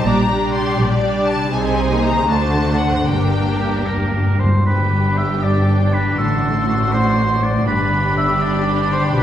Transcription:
0.00 1.47 A#2 soft
0.00 1.49 G3 soft
0.00 1.51 D4 soft
0.00 1.53 G4 soft
0.06 0.68 A#1 medium
0.06 0.68 A#2 medium
0.06 0.30 G3 soft
0.06 0.30 D4 medium
0.06 0.29 G4 soft
0.06 0.29 D5 soft
0.06 0.55 A#5 medium
0.30 1.02 G3 medium
0.30 1.03 D4 soft
0.30 1.01 G4 medium
0.30 1.01 D5 soft
0.54 0.78 C6 medium
0.78 1.42 A#1 medium
0.78 1.42 A#2 medium
0.78 1.28 D5 medium
1.02 1.52 G3 soft
1.02 1.53 D4 medium
1.02 1.52 G4 soft
1.02 1.52 D5 soft
1.27 1.53 A5 medium
1.34 2.21 C3 soft
1.39 2.15 C4 soft
1.43 2.26 D#4 soft
1.48 2.24 C3 medium
1.48 2.28 G#4 soft
1.53 2.25 C2 medium
1.53 1.89 C4 medium
1.53 2.25 D#4 medium
1.53 2.25 G#4 medium
1.53 2.25 C5 medium
1.53 2.04 G#5 medium
1.91 2.29 A#3 medium
2.04 2.29 A#5 medium
2.11 3.01 D3 soft
2.16 3.03 C4 soft
2.20 2.97 D4 soft
2.25 3.06 D2 medium
2.25 3.05 D3 soft
2.25 3.07 A3 soft
2.25 3.07 D4 soft
2.25 3.07 F#4 soft
2.29 3.08 F#4 soft
2.29 3.06 C5 medium
2.29 2.80 A5 medium
2.79 3.06 F#5 medium
2.89 4.58 G2 soft
2.94 4.61 A#3 soft
2.94 5.03 D4 soft
3.03 4.43 G2 soft
3.03 5.17 G4 soft
3.03 3.86 G5 medium
3.07 4.44 G1 soft
3.07 3.14 G2 soft
3.07 4.42 A#3 soft
3.07 4.42 D4 medium
3.07 4.41 G4 soft
3.07 4.44 A#4 soft
3.16 3.23 G2 soft
3.24 3.31 G2 soft
3.32 3.39 G2 soft
3.40 3.47 G2 soft
3.48 3.55 G2 soft
3.57 3.63 G2 soft
3.57 3.88 G4 medium
3.64 3.72 G2 soft
3.73 3.79 G2 soft
3.81 3.87 G2 soft
3.86 3.95 G2 soft
3.86 4.41 A#4 medium
3.97 4.03 G2 medium
4.04 4.10 G2 soft
4.12 4.19 G2 medium
4.20 4.26 G2 medium
4.27 4.35 G2 soft
4.36 4.42 G2 medium
4.36 4.65 C5 medium
4.44 4.51 G2 medium
4.52 4.59 G2 medium
4.65 6.13 G1 medium
4.65 6.13 G2 medium
4.65 6.20 G2 soft
4.65 7.63 D4 medium
4.65 6.13 G4 medium
4.65 5.18 B4 medium
4.65 6.14 G5 medium
4.79 5.92 D3 soft
4.91 6.04 B3 soft
5.04 5.80 D4 soft
5.17 6.20 G4 soft
5.17 5.44 E5 medium
5.30 5.67 B4 soft
5.43 5.95 D5 medium
5.43 6.90 D5 soft
5.55 6.20 G5 soft
5.68 6.20 B4 soft
5.81 6.54 D4 soft
5.93 6.20 D3 soft
5.93 6.17 B4 medium
6.05 6.20 B3 soft
6.17 7.64 A1 medium
6.17 7.64 A2 medium
6.17 7.69 A2 soft
6.17 7.63 F#4 medium
6.17 6.67 A4 medium
6.17 7.62 C6 medium
6.30 7.40 A3 soft
6.42 7.52 C4 soft
6.55 7.28 D4 soft
6.67 7.68 F#4 medium
6.67 6.94 A4 medium
6.79 7.15 C5 soft
6.91 7.44 C5 medium
6.91 8.39 D5 soft
7.04 7.68 F#5 soft
7.16 7.68 C5 soft
7.29 8.02 D4 soft
7.41 7.68 A3 soft
7.41 7.66 D5 medium
7.54 7.68 C4 soft
7.66 9.16 G1 medium
7.66 9.17 G2 soft
7.66 9.15 G2 medium
7.66 9.23 D4 medium
7.66 9.23 G4 medium
7.66 8.15 B4 medium
7.66 9.23 B5 medium
7.79 8.89 D3 soft
7.90 9.02 B3 soft
8.03 8.77 D4 soft
8.14 9.23 G4 soft
8.14 8.43 E5 medium
8.28 8.64 B4 soft
8.40 9.23 D5 medium
8.40 8.91 D5 medium
8.53 9.23 G5 medium
8.65 9.23 B4 soft
8.78 9.23 D4 soft
8.90 9.17 D3 soft
8.90 9.03 C5 medium
9.03 9.23 B3 soft
9.14 9.23 B1 medium
9.14 9.23 B2 medium
9.14 9.23 B4 medium

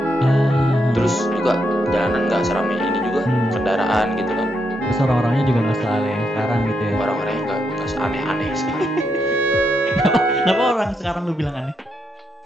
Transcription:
0.00 0.69 E2 medium
0.00 0.27 E3 medium
0.00 0.26 C#4 medium
0.05 0.29 E5 medium
0.05 0.29 G#5 medium
0.24 0.50 G#3 medium
0.24 0.49 E4 medium
0.24 0.53 C#5 medium
0.24 0.52 E5 medium
0.48 0.72 E3 medium
0.48 0.74 C#4 medium
0.48 0.75 E5 medium
0.48 0.74 G#5 medium
0.71 0.92 G#3 medium
0.71 0.94 E4 medium
0.71 0.94 C#5 medium
0.71 0.94 E5 medium
0.93 2.75 F2 medium
0.93 1.16 F3 medium
0.93 1.19 C#4 medium
0.93 1.19 B4 medium
0.93 1.21 B5 medium
1.14 1.41 G#3 medium
1.14 1.41 B3 medium
1.14 1.40 C#5 medium
1.20 1.44 C#6 medium
1.39 1.65 F3 medium
1.39 1.64 C#4 medium
1.39 1.63 B4 medium
1.39 1.66 B5 medium
1.62 1.86 G#3 medium
1.62 1.85 B3 medium
1.62 1.85 C#5 medium
1.62 1.86 C#6 medium
1.85 2.09 F3 medium
1.85 2.09 C#4 medium
1.85 2.10 B4 medium
1.85 2.09 B5 medium
2.07 2.32 G#3 medium
2.07 2.32 B3 medium
2.07 2.34 C#5 medium
2.07 2.33 C#6 medium
2.31 2.56 F3 medium
2.31 2.55 C#4 medium
2.31 2.59 B4 medium
2.31 2.57 B5 medium
2.53 2.78 G#3 medium
2.53 2.78 B3 medium
2.53 2.77 C#6 medium
2.57 2.78 C#5 medium
2.78 4.77 F#2 medium
2.78 3.04 A3 medium
2.78 3.06 C#4 medium
2.78 3.04 A4 medium
2.78 3.04 A5 medium
3.03 3.26 F#3 medium
3.03 3.29 A3 medium
3.03 3.29 C#5 medium
3.03 3.28 F#5 medium
3.25 3.52 A3 medium
3.25 3.52 C#4 medium
3.25 3.55 A4 medium
3.25 3.51 A5 medium
3.50 3.75 F#3 medium
3.50 3.76 A3 medium
3.50 3.75 C#5 medium
3.50 3.75 F#5 medium
3.75 4.02 A3 medium
3.75 4.03 C#4 medium
3.75 4.01 A4 medium
3.75 4.01 A5 medium
4.00 4.29 F#3 medium
4.00 4.29 A3 medium
4.00 4.29 C#5 medium
4.00 4.28 F#5 medium
4.27 4.53 A3 medium
4.27 4.55 C#4 medium
4.27 4.56 A4 medium
4.27 4.55 A5 medium
4.52 4.78 F#3 medium
4.52 4.80 A3 medium
4.52 4.80 C#5 medium
4.52 4.78 F#5 medium
4.78 8.62 G#2 medium
4.78 5.09 C3 medium
4.78 5.09 C4 medium
4.78 5.08 C5 medium
4.78 5.06 G#5 medium
5.05 5.36 D#3 medium
5.05 5.36 D#4 medium
5.05 5.35 G#4 medium
5.05 5.32 C6 medium
5.31 5.60 C3 medium
5.31 5.62 C4 medium
5.31 5.61 C5 medium
5.31 5.59 G#5 medium
5.58 5.86 D#3 medium
5.58 5.87 D#4 medium
5.58 5.85 G#4 medium
5.58 5.84 C6 medium
5.84 6.14 C3 medium
5.84 6.14 C5 medium
5.84 6.13 G#5 medium
5.89 6.16 C4 medium
6.11 6.38 D#3 medium
6.11 6.42 D#4 medium
6.11 6.41 G#4 medium
6.11 6.38 C6 medium
6.36 6.65 C3 medium
6.36 6.67 C5 medium
6.36 6.67 G#5 medium
6.41 6.69 C4 medium
6.64 6.90 D#3 medium
6.64 6.92 D#4 medium
6.64 6.90 G#4 medium
6.64 6.91 C6 medium
6.90 7.17 C3 medium
6.90 7.21 C4 medium
6.90 7.19 C5 medium
6.90 7.19 G#5 medium
7.16 7.45 D#3 medium
7.16 7.47 D#4 medium
7.16 7.46 G#4 medium
7.16 7.45 C6 medium
7.43 7.69 C3 medium
7.43 7.73 C4 medium
7.43 7.73 C5 medium
7.43 7.71 G#5 medium
7.68 7.94 D#3 medium
7.68 7.95 D#4 medium
7.68 7.96 G#4 medium
7.68 7.95 C6 medium
7.95 8.25 C3 medium
7.95 8.25 C4 medium
7.95 8.26 C5 medium
7.95 8.23 G#5 medium
8.22 8.50 D#3 medium
8.22 8.51 D#4 medium
8.22 8.53 G#4 medium
8.22 8.49 C6 medium
8.48 8.75 C3 medium
8.48 8.76 C4 medium
8.48 8.78 C5 medium
8.48 8.75 G#5 medium
8.74 8.99 D#3 medium
8.74 8.99 D#4 medium
8.74 9.00 G#4 medium
8.74 8.99 C6 medium
8.99 9.88 C#2 medium
8.99 9.75 C#5 medium
8.99 10.01 C#5 loud
9.51 10.47 E4 medium
9.98 10.72 C#2 medium
9.98 10.49 F#5 medium
9.98 10.50 F#5 loud
10.48 10.72 E4 medium
10.48 10.72 E5 medium

